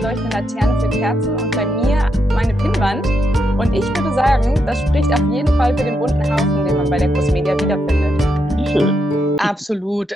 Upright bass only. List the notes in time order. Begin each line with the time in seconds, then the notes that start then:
0.01 A1
0.62 A1
0.92 A2
1.23 A1
1.83 G1
2.14 G1
2.44 G1
3.05 G1
3.65 A#1
3.96 G1
4.26 G1
4.56 D2
4.86 D2
5.47 D2
5.78 D3
6.08 D2
6.68 C2
6.98 D2
7.29 D2
7.89 D2
8.50 D2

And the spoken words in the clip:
leuchtende Laterne für Kerzen und bei mir meine Pinnwand. Und ich würde sagen, das spricht auf jeden Fall für den bunten Haufen, den man bei der Cosmedia wiederfindet. Wie schön. Absolut.